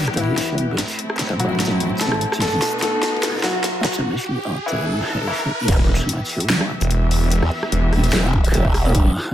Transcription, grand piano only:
0, 0, Header, 1, 2, 480
1, 0, Start_track
1, 0, Key_signature, 1, "minor"
1, 0, Tempo, 408163
1, 921, Time_signature, 4, 2, 24, 8
1, 10733, End_track
2, 0, Start_track
2, 0, Title_t, "Grand piano"
2, 0, Program_c, 0, 0
2, 202, Note_on_c, 0, 52, 71
2, 202, Note_on_c, 0, 64, 90
2, 833, Note_off_c, 0, 52, 0
2, 833, Note_off_c, 0, 64, 0
2, 1641, Note_on_c, 0, 54, 71
2, 1641, Note_on_c, 0, 66, 88
2, 2272, Note_off_c, 0, 54, 0
2, 2272, Note_off_c, 0, 66, 0
2, 2362, Note_on_c, 0, 57, 76
2, 2362, Note_on_c, 0, 69, 91
2, 2694, Note_off_c, 0, 57, 0
2, 2694, Note_off_c, 0, 69, 0
2, 2842, Note_on_c, 0, 57, 77
2, 2842, Note_on_c, 0, 69, 96
2, 3175, Note_off_c, 0, 57, 0
2, 3175, Note_off_c, 0, 69, 0
2, 3321, Note_on_c, 0, 69, 91
2, 3322, Note_on_c, 0, 57, 74
2, 3953, Note_off_c, 0, 57, 0
2, 3953, Note_off_c, 0, 69, 0
2, 4041, Note_on_c, 0, 54, 75
2, 4041, Note_on_c, 0, 66, 93
2, 4672, Note_off_c, 0, 54, 0
2, 4672, Note_off_c, 0, 66, 0
2, 5481, Note_on_c, 0, 52, 79
2, 5482, Note_on_c, 0, 64, 95
2, 6112, Note_off_c, 0, 52, 0
2, 6113, Note_off_c, 0, 64, 0
2, 6202, Note_on_c, 0, 52, 81
2, 6202, Note_on_c, 0, 64, 94
2, 6534, Note_off_c, 0, 52, 0
2, 6534, Note_off_c, 0, 64, 0
2, 10733, End_track
0, 0, End_of_file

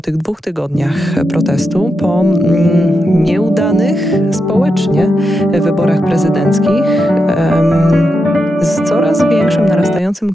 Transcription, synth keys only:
0, 0, Header, 1, 2, 480
1, 0, Start_track
1, 0, Key_signature, 2, "major"
1, 0, Tempo, 422535
1, 842, Time_signature, 4, 2, 24, 8
1, 11344, End_track
2, 0, Start_track
2, 0, Title_t, "Synth keys"
2, 0, Program_c, 0, 88
2, 839, Note_on_c, 0, 52, 93
2, 1075, Control_c, 0, 64, 127
2, 1083, Note_on_c, 0, 54, 76
2, 1308, Note_off_c, 0, 52, 0
2, 1322, Note_on_c, 0, 52, 88
2, 1562, Note_on_c, 0, 57, 83
2, 2040, Note_on_c, 0, 62, 77
2, 2283, Note_off_c, 0, 54, 0
2, 2519, Note_on_c, 0, 64, 80
2, 2522, Note_off_c, 0, 52, 0
2, 2762, Note_off_c, 0, 57, 0
2, 2763, Note_on_c, 0, 52, 93
2, 3004, Note_on_c, 0, 54, 83
2, 3228, Note_off_c, 0, 52, 0
2, 3241, Note_off_c, 0, 62, 0
2, 3242, Note_on_c, 0, 52, 84
2, 3483, Note_on_c, 0, 57, 80
2, 3721, Note_off_c, 0, 64, 0
2, 3963, Note_on_c, 0, 62, 88
2, 4203, Note_off_c, 0, 54, 0
2, 4441, Note_on_c, 0, 64, 81
2, 4442, Note_off_c, 0, 52, 0
2, 4682, Note_off_c, 0, 64, 0
2, 4683, Note_off_c, 0, 57, 0
2, 4683, Note_off_c, 0, 62, 0
2, 4685, Note_on_c, 0, 50, 92
2, 4697, Control_c, 0, 64, 0
2, 4903, Control_c, 0, 64, 127
2, 4923, Note_on_c, 0, 55, 78
2, 5147, Note_off_c, 0, 50, 0
2, 5160, Note_on_c, 0, 50, 84
2, 5405, Note_on_c, 0, 57, 73
2, 5879, Note_on_c, 0, 62, 80
2, 6123, Note_off_c, 0, 55, 0
2, 6361, Note_off_c, 0, 50, 0
2, 6361, Note_on_c, 0, 74, 82
2, 6603, Note_off_c, 0, 57, 0
2, 6606, Note_on_c, 0, 50, 104
2, 7071, Note_off_c, 0, 50, 0
2, 7081, Note_off_c, 0, 62, 0
2, 7085, Note_on_c, 0, 50, 77
2, 7322, Note_on_c, 0, 57, 81
2, 7561, Note_off_c, 0, 74, 0
2, 7805, Note_on_c, 0, 62, 83
2, 8277, Note_on_c, 0, 74, 83
2, 8283, Note_off_c, 0, 50, 0
2, 8519, Note_on_c, 0, 52, 90
2, 8520, Note_off_c, 0, 74, 0
2, 8522, Note_off_c, 0, 57, 0
2, 8524, Note_off_c, 0, 62, 0
2, 8537, Control_c, 0, 64, 0
2, 8718, Control_c, 0, 64, 127
2, 8763, Note_on_c, 0, 54, 76
2, 8988, Note_off_c, 0, 52, 0
2, 9002, Note_on_c, 0, 52, 86
2, 9243, Note_on_c, 0, 57, 83
2, 9720, Note_on_c, 0, 62, 78
2, 9962, Note_off_c, 0, 54, 0
2, 10198, Note_on_c, 0, 64, 79
2, 10202, Note_off_c, 0, 52, 0
2, 10442, Note_off_c, 0, 57, 0
2, 10444, Note_on_c, 0, 52, 94
2, 10684, Note_on_c, 0, 54, 81
2, 10908, Note_off_c, 0, 52, 0
2, 10921, Note_off_c, 0, 62, 0
2, 10922, Note_on_c, 0, 52, 84
2, 11164, Note_on_c, 0, 57, 82
2, 11344, Note_off_c, 0, 52, 0
2, 11344, Note_off_c, 0, 54, 0
2, 11344, Note_off_c, 0, 57, 0
2, 11344, Note_off_c, 0, 64, 0
2, 11344, End_track
0, 0, End_of_file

